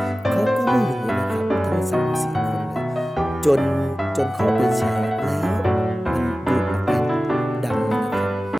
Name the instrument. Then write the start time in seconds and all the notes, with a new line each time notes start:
grand piano
Already playing: F#5
0.25 A2 C4 D5
0.46 C5
0.67 B2 B3 B4 G5
1.09 G2 E5
1.30 A3
1.50 F#2 G3 D5
1.72 F#3
1.93 B2 D#3 F#4 D#5
2.14 G5
2.35 A2 F#5
2.76 B2 E5
2.96 D#5
3.16 E2 E3 G4 G5
3.57 F#2 D5
3.99 G2 E5
4.19 F#5
4.39 A2 A3 E4 E5
4.48 F#5
4.55 E5
4.59 B2 F#5
4.71 E5
4.80 A2 F#5
4.87 E5
4.95 F#5
5.03 E5
5.11 F#5
5.18 G2 E5
5.43 F#2
5.64 A2 F#3 F#4 D5
6.05 E2 E4 C5
6.46 F#2 D4 B4
6.67 G2
6.87 B2 D3 F#4 D5
7.09 E4
7.29 B2 D4 G4
7.70 A2 C4 A4
7.91 B3
8.12 G2 G3 D4 B4
8.53 F#2 A3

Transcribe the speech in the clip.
เขาก็ไม่รู้นะครับ ทั้งสามสี่คนเลยจนจนเขาเอาไปแชร์แล้วมันหลุดออกไปดังนะครับ